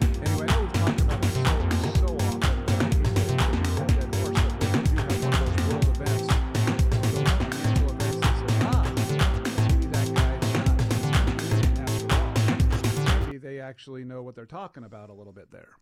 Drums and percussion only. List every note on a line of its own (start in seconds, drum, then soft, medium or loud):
0.02 kick loud
0.02 snare medium
0.02 closed hi-hat medium
0.14 closed hi-hat soft
0.26 cross-stick medium
0.26 closed hi-hat medium
0.26 open hi-hat loud
0.38 closed hi-hat medium
0.49 kick loud
0.49 snare loud
0.49 clap loud
0.49 closed hi-hat medium
0.74 cross-stick soft
0.74 snare soft
0.74 snare medium
0.74 closed hi-hat medium
0.74 mid tom medium
0.74 open hi-hat medium
0.87 finger snap medium
0.87 snare medium
0.87 closed hi-hat medium
0.98 kick loud
0.98 closed hi-hat medium
0.98 mid tom medium
1.10 cross-stick medium
1.10 clap soft
1.10 closed hi-hat soft
1.23 snare medium
1.23 closed hi-hat medium
1.23 open hi-hat loud
1.35 closed hi-hat medium
1.46 kick loud
1.46 cross-stick soft
1.46 snare loud
1.46 clap loud
1.46 closed hi-hat medium
1.71 finger snap medium
1.71 snare medium
1.71 closed hi-hat medium
1.71 open hi-hat medium
1.84 cross-stick medium
1.84 snare soft
1.84 closed hi-hat medium
1.95 kick loud
1.95 closed hi-hat medium
2.08 closed hi-hat soft
2.19 cross-stick medium
2.19 closed hi-hat medium
2.19 open hi-hat loud
2.32 closed hi-hat medium
2.43 kick loud
2.43 snare loud
2.43 clap loud
2.43 closed hi-hat medium
2.68 cross-stick soft
2.68 snare medium
2.68 snare soft
2.68 closed hi-hat medium
2.68 mid tom medium
2.68 open hi-hat medium
2.80 finger snap medium
2.80 snare medium
2.80 closed hi-hat medium
2.92 kick loud
2.92 closed hi-hat medium
3.05 cross-stick medium
3.05 snare medium
3.05 closed hi-hat soft
3.05 mid tom medium
3.16 snare medium
3.16 closed hi-hat medium
3.16 open hi-hat loud
3.29 closed hi-hat medium
3.40 kick loud
3.40 cross-stick soft
3.40 snare loud
3.40 clap loud
3.40 closed hi-hat medium
3.53 snare medium
3.65 finger snap medium
3.65 closed hi-hat medium
3.65 open hi-hat medium
3.77 cross-stick medium
3.77 closed hi-hat medium
3.89 kick loud
3.89 snare medium
3.89 closed hi-hat medium
4.01 closed hi-hat soft
4.13 cross-stick medium
4.13 closed hi-hat medium
4.13 open hi-hat loud
4.26 closed hi-hat medium
4.37 kick loud
4.37 snare loud
4.37 clap loud
4.37 closed hi-hat medium
4.50 closed hi-hat soft
4.61 cross-stick soft
4.61 snare medium
4.61 closed hi-hat medium
4.61 mid tom loud
4.61 open hi-hat medium
4.74 finger snap medium
4.74 snare medium
4.74 closed hi-hat medium
4.86 kick loud
4.86 closed hi-hat medium
4.86 closed hi-hat loud
4.86 mid tom medium
4.98 finger snap medium
4.98 cross-stick medium
4.98 clap soft
4.98 closed hi-hat soft
5.10 snare medium
5.10 closed hi-hat medium
5.10 open hi-hat loud
5.22 closed hi-hat medium
5.33 kick loud
5.33 cross-stick soft
5.33 snare loud
5.33 clap loud
5.33 closed hi-hat medium
5.46 closed hi-hat soft
5.46 mid tom medium
5.58 finger snap medium
5.58 snare medium
5.58 closed hi-hat medium
5.58 open hi-hat medium
5.71 cross-stick medium
5.71 snare soft
5.71 closed hi-hat medium
5.82 kick loud
5.82 closed hi-hat medium
5.95 closed hi-hat soft
6.06 cross-stick medium
6.06 closed hi-hat medium
6.06 open hi-hat loud
6.19 closed hi-hat medium
6.30 kick loud
6.30 snare loud
6.30 clap loud
6.30 closed hi-hat medium
6.54 cross-stick soft
6.54 snare medium
6.54 closed hi-hat medium
6.54 mid tom loud
6.54 open hi-hat loud
6.67 finger snap medium
6.67 snare medium
6.67 closed hi-hat medium
6.79 kick loud
6.79 closed hi-hat medium
6.92 cross-stick medium
6.92 snare medium
6.92 closed hi-hat soft
6.92 mid tom loud
7.03 snare medium
7.03 closed hi-hat medium
7.03 open hi-hat loud
7.16 closed hi-hat medium
7.27 kick loud
7.27 cross-stick soft
7.27 snare loud
7.27 clap loud
7.27 closed hi-hat medium
7.40 snare medium
7.52 finger snap medium
7.52 closed hi-hat medium
7.52 open hi-hat medium
7.64 cross-stick medium
7.64 closed hi-hat medium
7.76 kick loud
7.76 snare medium
7.76 closed hi-hat medium
7.88 closed hi-hat soft
8.00 cross-stick medium
8.00 closed hi-hat medium
8.00 open hi-hat loud
8.13 closed hi-hat medium
8.24 kick loud
8.24 snare loud
8.24 clap loud
8.24 closed hi-hat medium
8.48 cross-stick soft
8.48 snare medium
8.48 closed hi-hat medium
8.48 mid tom loud
8.48 open hi-hat loud
8.61 finger snap medium
8.61 snare medium
8.61 closed hi-hat medium
8.72 kick loud
8.72 closed hi-hat loud
8.72 closed hi-hat medium
8.72 mid tom medium
8.85 cross-stick medium
8.85 clap soft
8.85 closed hi-hat soft
8.97 snare medium
8.97 closed hi-hat medium
8.97 open hi-hat loud
9.09 closed hi-hat medium
9.21 kick loud
9.21 cross-stick soft
9.21 snare loud
9.21 clap loud
9.21 closed hi-hat medium
9.45 finger snap medium
9.45 snare medium
9.45 closed hi-hat medium
9.45 open hi-hat medium
9.58 cross-stick medium
9.58 snare soft
9.58 closed hi-hat medium
9.69 kick loud
9.69 closed hi-hat medium
9.82 closed hi-hat soft
9.93 cross-stick medium
9.93 closed hi-hat medium
9.93 open hi-hat loud
10.06 closed hi-hat medium
10.17 kick loud
10.17 snare loud
10.17 clap loud
10.17 closed hi-hat loud
10.17 closed hi-hat medium
10.42 cross-stick soft
10.42 snare soft
10.42 snare medium
10.42 closed hi-hat medium
10.42 mid tom loud
10.42 open hi-hat loud
10.55 finger snap medium
10.55 snare medium
10.66 kick loud
10.66 closed hi-hat medium
10.79 cross-stick medium
10.79 snare medium
10.79 closed hi-hat soft
10.79 mid tom loud
10.91 snare medium
10.91 closed hi-hat medium
10.91 open hi-hat loud
11.03 closed hi-hat medium
11.14 kick loud
11.14 cross-stick soft
11.14 snare loud
11.14 clap loud
11.14 closed hi-hat medium
11.27 snare medium
11.39 finger snap medium
11.39 closed hi-hat medium
11.39 open hi-hat loud
11.51 cross-stick medium
11.51 closed hi-hat medium
11.63 kick loud
11.63 snare medium
11.63 closed hi-hat medium
11.76 closed hi-hat soft
11.87 cross-stick medium
11.87 closed hi-hat medium
11.87 open hi-hat loud
12.00 closed hi-hat medium
12.11 kick loud
12.11 snare loud
12.11 clap loud
12.11 closed hi-hat medium
12.35 cross-stick soft
12.35 snare medium
12.35 closed hi-hat medium
12.35 mid tom loud
12.35 open hi-hat loud
12.48 finger snap medium
12.48 snare medium
12.48 closed hi-hat medium
12.60 kick loud
12.60 closed hi-hat medium
12.60 mid tom medium
12.72 cross-stick medium
12.72 clap soft
12.72 closed hi-hat soft
12.83 snare medium
12.83 closed hi-hat medium
12.83 open hi-hat loud
12.97 closed hi-hat medium
13.07 kick loud
13.07 cross-stick soft
13.07 snare loud
13.07 clap loud
13.07 closed hi-hat medium